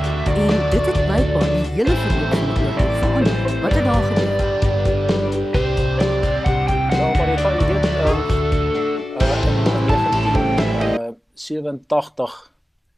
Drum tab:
CC |--------|--------|--------|--------|
RD |--------|--------|--------|--------|
HH |xxxxxxxx|xxxxxxxx|xxxxxxxx|xxxxxxxx|
SD |--o---o-|--o---o-|--o---o-|--o---o-|
BD |-o-ooo--|oo-ooo--|oo-ooo--|oo-ooo-o|

CC |--------|x-------|
RD |--------|-xxxxxxx|
HH |xxxxxx--|--------|
SD |--o-----|--o---o-|
BD |-o-ooo--|oo-o-o--|